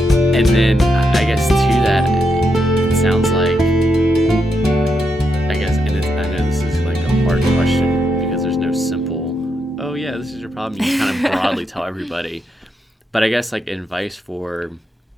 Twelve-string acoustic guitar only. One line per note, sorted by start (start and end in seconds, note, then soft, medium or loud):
0.00 0.54 F2 medium
0.00 0.32 A3 medium
0.00 0.10 D4 medium
0.00 0.54 F4 medium
0.12 0.54 D4 medium
0.33 0.54 A3 medium
0.47 1.94 C3 medium
0.81 1.36 G4 medium
1.02 1.72 C4 medium
1.37 1.93 G4 medium
1.51 2.55 E4 medium
1.73 2.06 C4 medium
1.86 3.24 F2 medium
2.06 2.42 A3 medium
2.21 2.76 A4 medium
2.42 2.90 A3 medium
2.56 3.11 C4 soft
2.77 3.59 A4 medium
2.91 3.45 A3 medium
3.11 3.94 C4 medium
3.25 4.73 F2 medium
3.46 3.81 A3 medium
3.60 4.15 A4 medium
3.81 4.30 A3 medium
3.94 4.51 C4 soft
4.15 4.99 A4 medium
4.30 4.86 A3 medium
4.51 5.02 C4 medium
4.65 6.01 D3 medium
4.86 5.20 A3 soft
4.99 5.53 F#4 medium
5.20 5.67 A3 medium
5.34 5.88 C4 soft
5.54 6.37 F#4 medium
5.67 6.23 A3 soft
5.89 6.74 C4 soft
6.02 7.42 D3 medium
6.24 6.60 A3 soft
6.38 6.94 F#4 soft
6.60 7.09 A3 soft
6.75 7.29 C4 soft
6.95 7.47 F#4 medium
7.09 7.45 A3 soft
7.29 7.46 C4 soft
7.41 11.27 F2 medium
7.41 11.28 C3 medium
7.41 11.29 E3 medium
7.41 11.30 A3 medium
7.46 11.31 C4 medium
7.46 11.32 A4 medium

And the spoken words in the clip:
And then I guess to that, it sounds like, I guess, and it's, I know this is like a hard question because there's no simple, oh yeah, this is your problem. You kind of broadly tell everybody. But I guess like advice for,